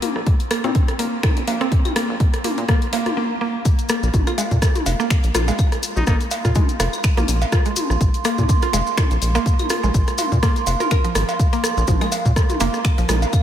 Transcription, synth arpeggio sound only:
0.02 0.08 A#3 medium
0.51 0.56 A#3 medium
0.64 0.71 C4 medium
0.99 1.05 A#3 medium
1.48 1.53 A#3 medium
1.61 1.68 C4 loud
1.96 2.02 A#3 medium
2.44 2.50 A#3 medium
2.69 2.74 A#3 medium
2.93 2.99 A#3 medium
3.17 3.23 A#3 medium
3.41 3.47 A#3 medium
3.90 3.95 A#3 medium
4.27 4.32 F4 medium
4.38 4.41 G#3 medium
5.00 5.04 A#3 loud
5.35 5.40 F4 medium
5.48 5.51 G#3 medium
6.07 6.13 A#3 loud
6.45 6.49 F4 medium
6.56 6.59 G#3 medium
7.17 7.22 A#3 loud
7.52 7.58 F4 medium
7.66 7.69 G#3 medium
8.25 8.31 A#3 loud
8.62 8.67 F4 medium
8.73 8.77 G#3 medium
9.35 9.40 A#3 loud
9.70 9.76 F4 medium
9.83 9.86 G#3 medium
10.43 10.48 A#3 loud
10.80 10.85 A#4 medium
10.91 10.97 A#4 medium
11.04 11.07 F3 medium
11.53 11.57 A#3 medium
11.88 11.96 F3 medium
12.01 12.04 G#3 medium
12.61 12.66 A#3 loud
12.98 13.05 F3 medium
13.09 13.12 G#3 medium

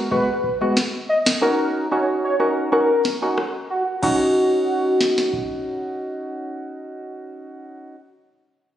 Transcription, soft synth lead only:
0.11 0.58 B4 loud
1.09 1.22 D#5 medium
1.42 1.67 A#4 loud
1.92 2.03 C#5 medium
2.24 2.36 C#5 medium
2.40 2.53 A#4 medium
2.72 3.19 A#4 loud
3.70 3.83 F#4 medium
4.03 5.94 F#4 medium

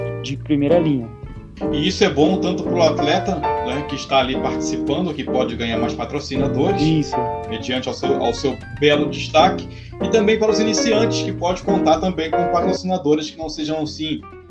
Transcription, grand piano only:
0.00 0.20 D4 medium
0.00 0.20 G4 medium
0.00 0.20 A#4 medium
0.00 0.20 D5 medium
0.69 0.82 D#3 medium
0.69 0.82 G3 medium
0.69 0.82 A#3 medium
0.69 0.82 D4 medium
1.61 1.74 D#3 medium
1.61 1.74 G3 medium
1.61 1.74 A3 medium
1.61 1.74 D4 medium
2.21 2.67 D#3 medium
2.21 2.67 G3 medium
2.21 2.65 A3 soft
2.21 2.65 D4 medium
2.65 2.94 F3 medium
2.65 2.94 A3 medium
2.65 2.94 C4 medium
2.65 2.95 D4 medium
2.98 3.41 F4 medium
2.98 3.41 C5 medium
2.98 3.41 D5 medium
2.98 3.41 F5 medium
3.43 3.86 A4 medium
3.43 3.87 D5 medium
3.43 3.86 F5 medium
3.43 3.86 A5 medium
4.34 4.92 D#3 medium
4.34 4.93 G3 medium
4.34 4.93 A#3 medium
4.34 4.93 D#4 medium
5.27 5.41 D#3 medium
5.27 5.41 G3 medium
5.27 5.41 A3 medium
5.27 5.41 D4 medium
5.72 5.86 D#3 medium
5.72 5.86 G3 soft
5.72 5.86 A3 soft
5.72 5.86 D4 medium
6.35 7.05 F3 medium
6.35 7.05 A3 medium
6.35 7.05 C4 medium
6.35 7.05 D4 medium
6.67 7.09 G4 medium
6.67 7.09 G5 medium
7.12 7.55 A4 medium
7.12 7.55 D5 medium
7.12 7.54 F5 medium
7.12 7.54 A5 medium
8.03 8.16 G3 medium
8.03 8.16 G#3 medium
8.03 8.16 C4 medium
8.03 8.16 F4 medium
8.94 9.07 F3 medium
8.94 9.08 G#3 medium
8.94 9.08 C4 soft
8.94 9.08 D4 medium
9.39 9.53 F3 medium
9.39 9.53 G#3 medium
9.39 9.53 C4 medium
9.39 9.53 D4 medium
10.00 10.28 F3 medium
10.00 10.28 G3 medium
10.00 10.28 A#3 medium
10.00 10.29 D4 medium
10.48 10.77 D#4 medium
10.48 10.78 G4 medium
10.48 10.77 A#4 medium
10.48 10.77 D#5 medium
10.77 10.92 C#4 medium
10.77 10.92 C#5 medium
10.92 11.22 D#4 medium
10.92 11.22 G4 medium
10.92 11.22 A#4 medium
10.92 11.22 D#5 medium
11.67 11.81 F3 medium
11.67 11.82 G3 medium
11.67 11.82 A#3 medium
11.67 11.82 D#4 medium
12.32 12.61 F4 medium
12.32 12.61 A#4 medium
12.32 12.60 C#5 medium
12.32 12.61 F5 medium
12.60 12.74 E3 medium
12.60 12.74 G3 medium
12.60 12.74 A#3 medium
12.60 12.76 C#4 soft
12.60 12.74 D4 medium
12.60 12.76 G4 medium
12.60 12.76 A#4 soft
12.60 12.76 C#5 medium

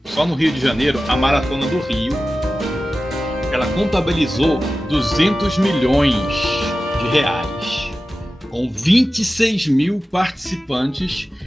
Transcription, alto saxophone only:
0.96 1.14 D5 medium
1.13 1.62 C5 medium
1.63 2.15 C5 medium
2.14 2.64 D#5 loud
2.62 2.96 A#4 medium
2.94 3.12 C5 medium
3.13 4.58 C5 medium
4.94 5.66 D5 loud
5.65 5.99 C5 loud
5.97 8.62 D5 loud

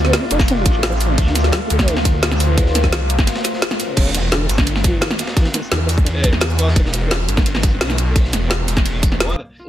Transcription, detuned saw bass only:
0.00 0.12 D2 loud
0.31 0.64 F1 loud
0.66 1.17 A1 loud
1.18 1.52 D2 medium
1.70 2.56 D2 loud
2.58 2.91 D2 loud
2.93 3.26 C2 loud
3.97 4.48 E1 loud
4.49 5.00 G1 loud
5.71 6.75 E2 loud
6.76 7.27 E1 loud
7.29 7.79 G1 loud
7.81 8.32 B1 medium
8.33 8.67 E1 medium
8.68 8.84 E1 loud
8.86 9.37 E1 loud

